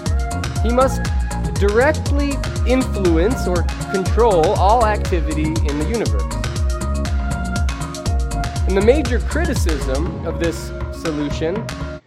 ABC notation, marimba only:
X:1
M:4/4
L:1/16
Q:"Swing 16ths" 1/4=120
K:Dbmix
V:1 name="Marimba"
B z D z F z B z4 A B B, z A, | z B, z F z F z D z2 B, z F, D F z | B z D z F z B z4 B, z B z E | z B, z F z F z D z2 B, z F, D F z |
B z D z F z B z4 F, z A D A, | z B, z F z F z D z2 B, z F, D F z |]